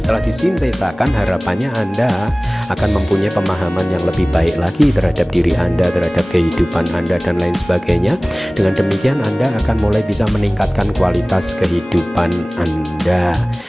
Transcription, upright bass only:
X:1
M:4/4
L:1/16
Q:"Swing 16ths" 1/4=88
K:Ebm
V:1 name="Upright bass" clef=bass
B,,,2 z12 B,,, z | E,,2 z6 D,,2 z2 A,,,2 F,,,2 | B,,,2 z12 B,,, z | E,,2 z6 D,,2 z2 A,,,2 F,,,2 |
B,,,2 z12 B,,, z |]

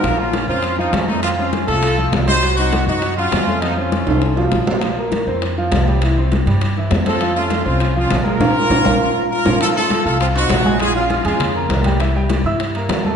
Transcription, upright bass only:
X:1
M:4/4
L:1/8
Q:1/4=201
K:Bbm
V:1 name="Upright bass" clef=bass
B,,,3 F,,3 F,,2- | F,,3 C,,3 C,,2- | C,,3 G,,3 F,,2- | F,,3 C,,3 B,,,2- |
B,,,3 F,,3 C,,2- | C,,3 =G,,3 F,,2- | F,,3 C,,3 B,,,2 | B,,, z B,,, B,,, z3 B,,, |
[K:Fphr] z3 C,,3 B,,,2- | B,,,3 F,,3 C,,2- | C,,3 =G,,3 F,,2 |]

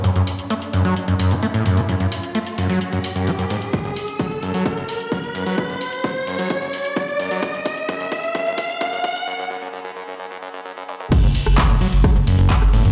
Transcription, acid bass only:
X:1
M:4/4
L:1/16
Q:1/4=130
K:F#m
V:1 name="Acid bass" clef=bass
F,, F,, z2 A, z F,, F, z F,, F,, C, A, A,, F,, C, | F,, F,, z2 A, z F,, F, z F,, z F,, A, F,, G,, z | F,, F,, z2 F, z F,, F, F,, F,, z2 F, z F,, F, | F,, F,, z2 F, z F,, F, F,, F,, z2 F, z F,, F, |
F,, F,, z2 F,, F,, z2 F,, F,, z2 F,, F,, z2 | F,, F,, F,, F,, F,, F,, F,, F,, F,, F,, F,, F,, F,, F,, F,, F,, | F,, G,, z2 E,, A,, F, z F, G,, F,, F,, z2 A,, F,, |]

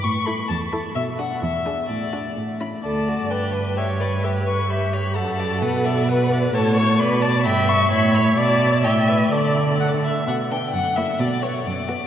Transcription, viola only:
X:1
M:2/4
L:1/8
Q:1/4=130
K:D
V:1 name="Viola"
z E z E | z D z D | z D z C | d2 B2 |
c2 B2 | G2 A2- | A2 B2 | c2 d2 |
e2 c2 | d2 e2 | d2 f e | [K:Bm] z B, z ^A, |
z B, z B, |]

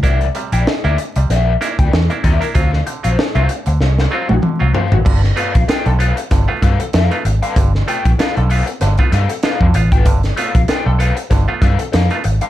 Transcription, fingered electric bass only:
X:1
M:4/4
L:1/16
Q:"Swing 16ths" 1/4=96
K:Gmix
V:1 name="Fingered electric bass" clef=bass
C,,2 z _B,,, z D,, z C,, B,,,2 z D,, E,, z _E,, z | D,,2 z _B,,, z C,, z D,, C,,2 z B,,, z C,, z _A,,, | G,,,2 z _B,,, z =B,,,2 z G,,, z G,, z F,, z _A,,, z | G,,,2 z _B,,, z =B,,,2 z G,,, z G,, z2 F,, A,,, _A,,, |
G,,,2 z _B,,, z =B,,,2 z G,,, z G,, z F,, z _A,,, z |]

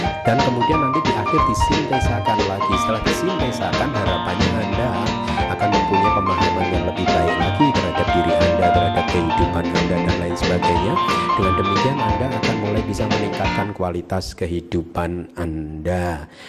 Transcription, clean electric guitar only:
X:1
M:4/4
L:1/8
Q:"Swing" 1/4=179
K:Bb
V:1 name="Clean electric guitar" clef=bass
z8 | z8 | [E,B,] [E,B,] [E,C] [E,C] [E,B,] [E,B,] [E,C] [E,C] | [B,,F,] [B,,F,] [B,,G,] [B,,G,] [B,,F,] [B,,F,] [B,,G,] [B,,G,] |
[F,,C,] [F,,C,] [F,,D,] [F,,D,] [F,,C,] [F,,C,] [F,,D,] [F,,D,] | [E,B,] [E,B,] [E,C] [E,C] [E,B,] [E,B,] [E,C] [E,C] | [B,,F,] [B,,F,] [B,,G,] [B,,G,] [B,,F,] [B,,F,] [B,,G,] [B,,G,] | [F,,C,] [F,,C,] [F,,D,] [F,,D,] [F,,C,] [F,,C,] [F,,D,] [F,,D,] |
[B,,F,] [B,,F,] [B,,G,] [B,,F,] [B,,F,] [B,,F,] [B,,G,] [B,,F,] | [F,,C,] [F,,C,] [F,,D,] [F,,C,] [F,,C,] [F,,C,] [F,,D,] [F,,C,] | [B,,F,B,D] z6 z |]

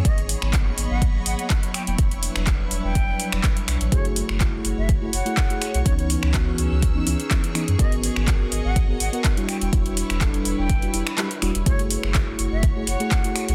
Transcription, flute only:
X:1
M:4/4
L:1/16
Q:"Swing 16ths" 1/4=124
K:E
V:1 name="Flute"
d z6 f z2 f f z2 =g g | z6 z =g4 z4 z | c z6 e z2 f6 | c c z12 z2 |
d z6 f z2 f f z2 =g g | z6 z =g4 z4 z | c z6 e z2 f6 |]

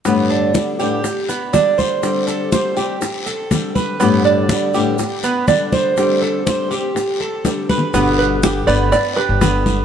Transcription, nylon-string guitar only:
X:1
M:4/4
L:1/8
Q:1/4=122
K:G
V:1 name="Nylon-string guitar" clef=bass
[G,,A,,D,G,B,G]2 [D,G,B,G] [A,,D,G,B,G] z2 [D,G,B,G]2 | [D,G,CG]2 [D,G,CG] [G,CG] z2 [D,G,CG]2 | [G,,A,,D,G,B,G]2 [D,G,B,G] [A,,D,G,B,G] z2 [D,G,B,G]2 | [D,G,CG]2 [D,G,CG] [G,CG] z2 [D,G,CG]2 |
[B,,D,G,B,G]2 [D,G,B,G] [D,G,B,G] z2 [D,G,B,G]2 |]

